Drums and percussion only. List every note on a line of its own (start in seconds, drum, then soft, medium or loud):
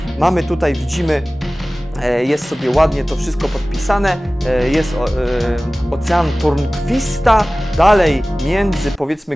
0.08 closed hi-hat medium
0.26 closed hi-hat soft
0.41 closed hi-hat medium
0.74 closed hi-hat medium
0.93 snare soft
1.08 closed hi-hat medium
1.26 closed hi-hat soft
1.41 snare medium
1.41 open hi-hat medium
1.59 snare medium
1.59 open hi-hat medium
1.75 closed hi-hat medium
2.27 snare soft
2.42 snare medium
2.59 snare medium
2.74 kick loud
2.74 closed hi-hat medium
2.92 closed hi-hat soft
3.08 closed hi-hat medium
3.40 snare loud
3.40 open hi-hat medium
3.58 closed hi-hat soft
3.74 snare soft
3.74 closed hi-hat medium
4.08 closed hi-hat medium
4.25 kick medium
4.41 closed hi-hat medium
4.59 snare soft
4.74 snare loud
4.74 closed hi-hat medium
5.07 kick medium
5.07 closed hi-hat medium
5.25 snare soft
5.40 kick loud
5.40 closed hi-hat medium
5.58 closed hi-hat soft
5.73 kick medium
5.73 closed hi-hat medium
6.07 snare loud
6.07 closed hi-hat medium
6.25 snare medium
6.40 closed hi-hat medium
6.58 closed hi-hat soft
6.73 closed hi-hat medium
6.92 snare soft
7.06 closed hi-hat medium
7.24 kick loud
7.39 snare loud
7.39 closed hi-hat medium
7.58 snare medium
7.73 kick loud
7.73 closed hi-hat medium
7.92 snare soft
8.06 kick loud
8.06 closed hi-hat medium
8.24 closed hi-hat soft
8.39 closed hi-hat medium
8.72 snare loud
8.72 open hi-hat medium
8.90 closed hi-hat soft